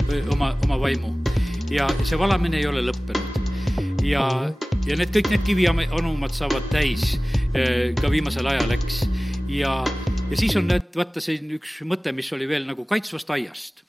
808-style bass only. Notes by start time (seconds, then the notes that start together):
0.00 D#1
0.21 D#2
0.32 D#1
0.42 D#1
0.63 D#1
0.84 D#2
1.26 D#1
1.37 A#1
1.58 D#2
1.73 A#1
1.89 D#1
1.99 D#1
2.31 B1
3.36 B1
3.67 B1
3.78 F#2
3.99 B1
4.20 B2
4.41 D#3
4.72 B1
5.25 B1
5.35 B1
5.67 D#1
6.71 D#1
6.92 D#2
7.03 D#1
7.13 D#1
7.34 D#1
7.55 D#2
7.97 D#1
8.08 A#1
8.29 D#2
8.44 A#1
8.60 D#1
8.71 D#1
9.02 B1
10.07 B1
10.39 B1
10.49 F#2
10.70 B1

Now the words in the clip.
oma, oma vaimu. ja, ja see valamine ei ole lõppenud. ja, ja need, kõik need kivianumad saavad täis ka viimasel ajal, eks. ja, ja siis on need, vaata siin üks mõte, mis oli veel nagu kaitsvast aiast.